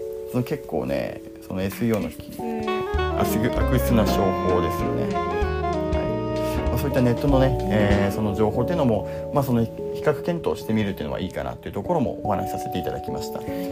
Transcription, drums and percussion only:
1.70 closed hi-hat soft
2.01 closed hi-hat soft
2.32 closed hi-hat soft
2.62 closed hi-hat soft
2.94 kick soft
2.94 ride soft
3.25 hi-hat pedal soft
3.25 ride medium
3.56 kick soft
3.56 ride soft
3.87 hi-hat pedal soft
3.87 ride medium
4.07 snare medium
4.07 ride medium
4.49 hi-hat pedal soft
4.49 ride medium
4.79 kick soft
4.79 ride soft
5.10 hi-hat pedal soft
5.10 ride medium
5.31 ride soft
5.41 kick soft
5.41 ride soft
5.73 hi-hat pedal medium
5.73 ride medium
5.92 kick medium
5.92 ride medium
6.36 hi-hat pedal medium
6.36 ride medium
6.55 kick medium
6.66 kick soft
6.66 ride soft
6.97 hi-hat pedal medium
6.97 ride medium
7.16 snare soft
7.16 ride soft
7.28 kick soft
7.28 ride medium
7.59 hi-hat pedal soft
7.59 ride medium
7.79 ride soft
7.90 kick medium
7.90 snare medium
7.90 china medium

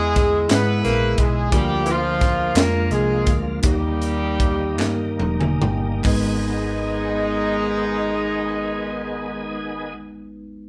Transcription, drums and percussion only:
0.16 kick loud
0.16 snare soft
0.16 closed hi-hat soft
0.49 snare loud
0.49 clap loud
0.49 closed hi-hat loud
0.85 snare soft
0.85 closed hi-hat soft
1.18 kick loud
1.18 closed hi-hat medium
1.52 kick loud
1.52 closed hi-hat medium
1.86 closed hi-hat medium
2.21 kick loud
2.21 snare soft
2.21 closed hi-hat medium
2.55 snare loud
2.55 clap loud
2.55 closed hi-hat loud
2.91 closed hi-hat soft
3.27 kick loud
3.27 closed hi-hat medium
3.63 kick loud
3.63 closed hi-hat loud
4.02 closed hi-hat medium
4.40 kick loud
4.40 closed hi-hat medium
4.79 snare medium
4.79 clap loud
5.20 high tom medium
5.41 mid tom medium
5.62 mid tom loud
6.04 kick medium
6.04 clap medium
6.04 open hi-hat medium

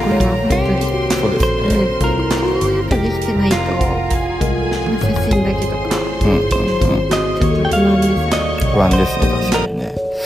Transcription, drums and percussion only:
0.20 kick medium
0.20 closed hi-hat medium
0.51 kick loud
0.51 closed hi-hat medium
0.81 closed hi-hat medium
1.10 snare loud
1.10 clap medium
1.10 closed hi-hat medium
1.40 kick loud
1.40 closed hi-hat medium
1.70 kick medium
1.70 closed hi-hat medium
2.01 kick medium
2.01 closed hi-hat medium
2.31 snare loud
2.31 clap medium
2.31 closed hi-hat medium
2.61 closed hi-hat medium
2.91 kick loud
2.91 closed hi-hat medium
3.22 closed hi-hat medium
3.51 snare loud
3.51 clap medium
3.51 closed hi-hat medium
3.81 kick loud
3.81 closed hi-hat medium
4.10 kick medium
4.10 closed hi-hat medium
4.41 kick medium
4.41 closed hi-hat medium
4.71 snare medium
4.86 high tom medium
5.01 mid tom medium
5.16 floor tom medium
5.31 kick loud
5.31 closed hi-hat medium
5.62 closed hi-hat medium
5.91 snare loud
5.91 clap medium
5.91 closed hi-hat medium
6.21 kick medium
6.21 closed hi-hat medium
6.51 kick medium
6.51 closed hi-hat medium
6.67 snare soft
6.81 kick medium
6.81 closed hi-hat medium
7.11 snare medium
7.11 clap medium
7.11 closed hi-hat medium
7.42 kick loud
7.42 closed hi-hat medium
7.71 closed hi-hat medium
8.02 closed hi-hat medium
8.31 snare loud
8.31 clap medium
8.31 closed hi-hat medium
8.61 kick loud
8.61 closed hi-hat medium
8.91 kick medium
8.91 closed hi-hat medium
9.22 kick medium
9.22 closed hi-hat medium
9.52 snare loud
9.52 clap medium
9.52 closed hi-hat medium

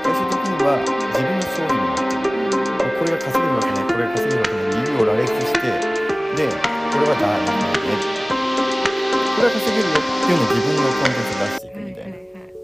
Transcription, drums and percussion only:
0.04 closed hi-hat soft
0.32 closed hi-hat medium
0.46 closed hi-hat soft
0.59 closed hi-hat soft
0.86 closed hi-hat medium
1.01 closed hi-hat soft
1.15 closed hi-hat soft
1.42 closed hi-hat medium
1.56 closed hi-hat soft
1.69 closed hi-hat soft
1.97 closed hi-hat medium
2.11 closed hi-hat soft
2.24 closed hi-hat soft
2.52 closed hi-hat medium
2.66 closed hi-hat soft
2.80 closed hi-hat soft
3.07 closed hi-hat medium
3.21 closed hi-hat soft
3.34 closed hi-hat soft
3.62 closed hi-hat medium
3.76 closed hi-hat soft
3.89 kick loud
3.89 closed hi-hat soft
4.17 closed hi-hat medium
4.31 closed hi-hat soft
4.44 finger snap medium
4.44 kick loud
4.44 closed hi-hat soft
4.72 closed hi-hat medium
4.86 closed hi-hat soft
4.99 kick medium
4.99 closed hi-hat soft
5.27 closed hi-hat medium
5.41 closed hi-hat soft
5.54 finger snap medium
5.54 kick medium
5.54 closed hi-hat soft
5.82 closed hi-hat medium
5.96 closed hi-hat soft
6.09 kick loud
6.09 closed hi-hat soft
6.37 closed hi-hat medium
6.51 closed hi-hat soft
6.64 finger snap medium
6.64 kick loud
6.64 closed hi-hat soft
6.92 closed hi-hat medium
7.06 closed hi-hat soft
7.20 kick medium
7.20 closed hi-hat soft
7.47 closed hi-hat medium
7.61 closed hi-hat soft
7.75 finger snap medium
7.75 kick loud
7.75 closed hi-hat soft
8.02 closed hi-hat medium
8.16 closed hi-hat soft
8.30 kick loud
8.30 closed hi-hat soft
8.57 closed hi-hat medium
8.72 closed hi-hat soft
8.85 finger snap medium
8.85 kick medium
8.85 closed hi-hat soft
9.13 closed hi-hat medium
9.27 closed hi-hat soft
9.40 kick loud
9.40 closed hi-hat soft
9.67 closed hi-hat medium
9.81 closed hi-hat soft
9.95 finger snap medium
9.95 kick medium
9.95 closed hi-hat soft
10.23 closed hi-hat medium
10.36 closed hi-hat soft
10.50 kick loud
10.50 closed hi-hat soft
10.78 closed hi-hat medium
10.91 closed hi-hat soft
11.05 finger snap medium
11.05 kick loud
11.05 closed hi-hat soft
11.33 closed hi-hat medium
11.46 closed hi-hat soft

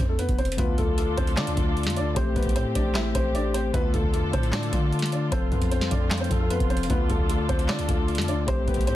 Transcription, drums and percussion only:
0.19 closed hi-hat medium
0.29 kick medium
0.29 closed hi-hat soft
0.38 closed hi-hat soft
0.45 closed hi-hat medium
0.52 closed hi-hat medium
0.58 kick loud
0.58 closed hi-hat medium
0.78 kick medium
0.78 closed hi-hat medium
0.88 kick medium
0.98 closed hi-hat medium
1.18 kick loud
1.18 closed hi-hat medium
1.27 closed hi-hat medium
1.37 snare loud
1.37 clap medium
1.37 closed hi-hat medium
1.47 closed hi-hat medium
1.57 kick medium
1.57 closed hi-hat medium
1.77 closed hi-hat soft
1.83 snare medium
1.83 closed hi-hat medium
1.90 closed hi-hat medium
1.96 closed hi-hat medium
2.16 kick loud
2.16 closed hi-hat medium
2.36 kick medium
2.36 closed hi-hat soft
2.43 kick medium
2.43 closed hi-hat medium
2.49 closed hi-hat medium
2.56 closed hi-hat medium
2.75 kick loud
2.75 closed hi-hat medium
2.95 snare loud
2.95 clap medium
2.95 closed hi-hat medium
3.15 kick medium
3.15 closed hi-hat medium
3.35 closed hi-hat medium
3.54 closed hi-hat medium
3.74 kick loud
3.74 closed hi-hat medium
3.94 kick medium
3.94 closed hi-hat medium
4.04 kick medium
4.14 closed hi-hat medium
4.33 kick loud
4.33 closed hi-hat medium
4.43 closed hi-hat medium
4.53 snare loud
4.53 clap medium
4.53 closed hi-hat medium
4.63 closed hi-hat medium
4.73 kick medium
4.73 closed hi-hat medium
4.93 closed hi-hat soft
4.99 snare medium
4.99 closed hi-hat medium
5.06 closed hi-hat medium
5.12 closed hi-hat medium
5.32 kick loud
5.32 closed hi-hat medium
5.52 kick medium
5.52 closed hi-hat soft
5.62 kick medium
5.62 closed hi-hat medium
5.71 closed hi-hat medium
5.81 snare medium
5.91 kick loud
5.91 closed hi-hat medium
6.11 snare loud
6.11 clap medium
6.11 closed hi-hat medium
6.18 closed hi-hat medium
6.24 closed hi-hat soft
6.31 kick medium
6.31 closed hi-hat medium
6.50 closed hi-hat medium
6.60 kick loud
6.60 closed hi-hat soft
6.70 closed hi-hat soft
6.77 closed hi-hat medium
6.83 closed hi-hat medium
6.90 kick loud
6.90 closed hi-hat medium
7.10 kick loud
7.10 closed hi-hat medium
7.20 kick medium
7.29 closed hi-hat medium
7.49 kick loud
7.49 closed hi-hat medium
7.59 closed hi-hat medium
7.68 snare loud
7.68 clap medium
7.68 closed hi-hat medium
7.79 closed hi-hat medium
7.89 kick medium
7.89 closed hi-hat medium
8.08 closed hi-hat soft
8.15 snare medium
8.15 closed hi-hat medium
8.22 closed hi-hat medium
8.28 closed hi-hat medium
8.48 kick loud
8.48 closed hi-hat medium
8.68 kick medium
8.68 closed hi-hat medium
8.74 kick medium
8.74 closed hi-hat medium
8.81 closed hi-hat medium
8.87 closed hi-hat medium

